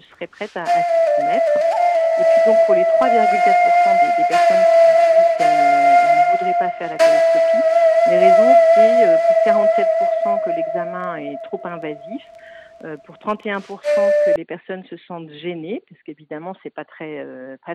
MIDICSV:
0, 0, Header, 1, 2, 480
1, 0, Start_track
1, 0, Tempo, 500000
1, 13784, End_track
2, 0, Start_track
2, 0, Title_t, "Shakuhachi"
2, 0, Program_c, 0, 77
2, 642, Note_on_c, 0, 77, 77
2, 854, Note_on_c, 0, 76, 77
2, 869, Note_off_c, 0, 77, 0
2, 1028, Note_on_c, 0, 74, 73
2, 1042, Note_off_c, 0, 76, 0
2, 1163, Note_on_c, 0, 77, 80
2, 1177, Note_off_c, 0, 74, 0
2, 1286, Note_on_c, 0, 76, 81
2, 1300, Note_off_c, 0, 77, 0
2, 1412, Note_on_c, 0, 74, 72
2, 1427, Note_off_c, 0, 76, 0
2, 1551, Note_on_c, 0, 76, 74
2, 1566, Note_off_c, 0, 74, 0
2, 1653, Note_on_c, 0, 81, 60
2, 1667, Note_off_c, 0, 76, 0
2, 1701, Note_on_c, 0, 77, 81
2, 1715, Note_off_c, 0, 81, 0
2, 1875, Note_on_c, 0, 76, 86
2, 1890, Note_off_c, 0, 77, 0
2, 2906, Note_on_c, 0, 77, 93
2, 2921, Note_off_c, 0, 76, 0
2, 4127, Note_off_c, 0, 77, 0
2, 4139, Note_on_c, 0, 77, 85
2, 4254, Note_off_c, 0, 77, 0
2, 4254, Note_on_c, 0, 76, 85
2, 5135, Note_off_c, 0, 76, 0
2, 5174, Note_on_c, 0, 77, 96
2, 6360, Note_off_c, 0, 77, 0
2, 6716, Note_on_c, 0, 76, 88
2, 10365, Note_off_c, 0, 76, 0
2, 13297, Note_on_c, 0, 74, 97
2, 13784, Note_off_c, 0, 74, 0
2, 13784, End_track
0, 0, End_of_file